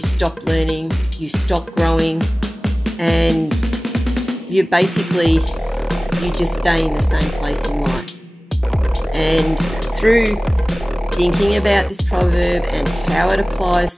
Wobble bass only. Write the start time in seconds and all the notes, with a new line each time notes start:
5.25 D#1
5.59 D#1
6.24 D#1
6.67 D#1
6.89 D#1
7.33 D#1
7.78 D1
8.63 A#1
8.73 D#1
9.07 D#1
9.52 D1
9.72 D#1
10.15 D#1
10.37 D#1
10.81 D#1
11.24 D#1
11.46 C#2
12.11 F#1
12.21 D#1
12.54 D#1
13.20 D#1
13.63 D#1
13.85 D#1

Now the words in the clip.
stop learning, you stop growing, and you basically you just stay in the same place in life. And through thinking about this proverb and how it applies